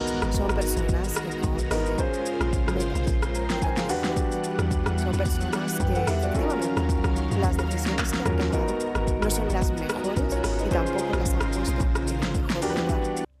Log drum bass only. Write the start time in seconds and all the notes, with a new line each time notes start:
0.22 G#1
0.50 G#1
0.77 G#1
1.44 B1
1.71 G#1
2.41 A#1
2.68 G#1
2.95 B1
3.07 A#1
3.50 G#1
3.89 E2
4.59 E2
4.86 E2
5.13 E2
5.80 F#2
6.07 E2
6.77 D#2
7.04 C#2
7.31 F#2
7.44 D#2
7.86 C#2
8.26 D#2
8.95 G#1
9.22 G#1
9.50 G#1
10.17 B1
10.44 G#1
11.13 A#1
11.41 G#1
11.68 B1
11.80 A#1
12.22 G#1
12.62 E2